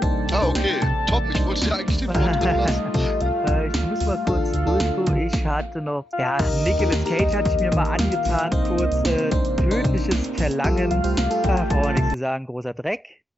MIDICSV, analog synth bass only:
0, 0, Header, 1, 2, 480
1, 0, Start_track
1, 0, Tempo, 530973
1, 20, Time_signature, 4, 2, 24, 8
1, 10976, End_track
2, 0, Start_track
2, 0, Title_t, "Analog synth bass"
2, 0, Program_c, 0, 38
2, 19, Note_on_c, 0, 36, 114
2, 114, Note_off_c, 0, 36, 0
2, 259, Note_on_c, 0, 36, 93
2, 354, Note_off_c, 0, 36, 0
2, 380, Note_on_c, 0, 36, 99
2, 474, Note_off_c, 0, 36, 0
2, 500, Note_on_c, 0, 36, 98
2, 595, Note_off_c, 0, 36, 0
2, 742, Note_on_c, 0, 48, 106
2, 836, Note_off_c, 0, 48, 0
2, 979, Note_on_c, 0, 36, 113
2, 1074, Note_off_c, 0, 36, 0
2, 1218, Note_on_c, 0, 36, 100
2, 1313, Note_off_c, 0, 36, 0
2, 1459, Note_on_c, 0, 38, 98
2, 1554, Note_off_c, 0, 38, 0
2, 1699, Note_on_c, 0, 38, 89
2, 1794, Note_off_c, 0, 38, 0
2, 1939, Note_on_c, 0, 36, 102
2, 2034, Note_off_c, 0, 36, 0
2, 2179, Note_on_c, 0, 36, 98
2, 2274, Note_off_c, 0, 36, 0
2, 2299, Note_on_c, 0, 36, 97
2, 2394, Note_off_c, 0, 36, 0
2, 2419, Note_on_c, 0, 36, 99
2, 2514, Note_off_c, 0, 36, 0
2, 2662, Note_on_c, 0, 48, 109
2, 2756, Note_off_c, 0, 48, 0
2, 2899, Note_on_c, 0, 36, 109
2, 2994, Note_off_c, 0, 36, 0
2, 3138, Note_on_c, 0, 36, 89
2, 3233, Note_off_c, 0, 36, 0
2, 3381, Note_on_c, 0, 38, 100
2, 3475, Note_off_c, 0, 38, 0
2, 3620, Note_on_c, 0, 38, 97
2, 3715, Note_off_c, 0, 38, 0
2, 3859, Note_on_c, 0, 38, 101
2, 3954, Note_off_c, 0, 38, 0
2, 4100, Note_on_c, 0, 38, 98
2, 4195, Note_off_c, 0, 38, 0
2, 4220, Note_on_c, 0, 38, 97
2, 4315, Note_off_c, 0, 38, 0
2, 4340, Note_on_c, 0, 38, 108
2, 4435, Note_off_c, 0, 38, 0
2, 4582, Note_on_c, 0, 50, 108
2, 4676, Note_off_c, 0, 50, 0
2, 5779, Note_on_c, 0, 39, 110
2, 5874, Note_off_c, 0, 39, 0
2, 6020, Note_on_c, 0, 39, 93
2, 6115, Note_off_c, 0, 39, 0
2, 6139, Note_on_c, 0, 39, 95
2, 6234, Note_off_c, 0, 39, 0
2, 6260, Note_on_c, 0, 39, 113
2, 6354, Note_off_c, 0, 39, 0
2, 6502, Note_on_c, 0, 39, 109
2, 6596, Note_off_c, 0, 39, 0
2, 6739, Note_on_c, 0, 39, 102
2, 6834, Note_off_c, 0, 39, 0
2, 6978, Note_on_c, 0, 51, 103
2, 7073, Note_off_c, 0, 51, 0
2, 7221, Note_on_c, 0, 39, 104
2, 7315, Note_off_c, 0, 39, 0
2, 7460, Note_on_c, 0, 34, 93
2, 7555, Note_off_c, 0, 34, 0
2, 7700, Note_on_c, 0, 36, 99
2, 7794, Note_off_c, 0, 36, 0
2, 7939, Note_on_c, 0, 36, 94
2, 8034, Note_off_c, 0, 36, 0
2, 8059, Note_on_c, 0, 36, 100
2, 8154, Note_off_c, 0, 36, 0
2, 8179, Note_on_c, 0, 36, 100
2, 8274, Note_off_c, 0, 36, 0
2, 8423, Note_on_c, 0, 36, 99
2, 8517, Note_off_c, 0, 36, 0
2, 8660, Note_on_c, 0, 36, 107
2, 8754, Note_off_c, 0, 36, 0
2, 8898, Note_on_c, 0, 48, 101
2, 8994, Note_off_c, 0, 48, 0
2, 9139, Note_on_c, 0, 36, 101
2, 9234, Note_off_c, 0, 36, 0
2, 9380, Note_on_c, 0, 34, 103
2, 9475, Note_off_c, 0, 34, 0
2, 9620, Note_on_c, 0, 36, 109
2, 9715, Note_off_c, 0, 36, 0
2, 9860, Note_on_c, 0, 36, 97
2, 9955, Note_off_c, 0, 36, 0
2, 9980, Note_on_c, 0, 36, 102
2, 10075, Note_off_c, 0, 36, 0
2, 10100, Note_on_c, 0, 36, 108
2, 10195, Note_off_c, 0, 36, 0
2, 10342, Note_on_c, 0, 36, 112
2, 10436, Note_off_c, 0, 36, 0
2, 10579, Note_on_c, 0, 36, 105
2, 10674, Note_off_c, 0, 36, 0
2, 10818, Note_on_c, 0, 48, 102
2, 10914, Note_off_c, 0, 48, 0
2, 10976, End_track
0, 0, End_of_file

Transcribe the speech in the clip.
Ah, okay. Tom, ich wollte dir eigentlich den Vortritt lassen. äh, ich muss mal kurz durchgucken. Ich hatte noch, ja, Nicolas Cage hatte ich mir mal angetan, kurz äh, tödliches Verlangen. Ah, brauchen wir nichts zu sagen, großer Dreck.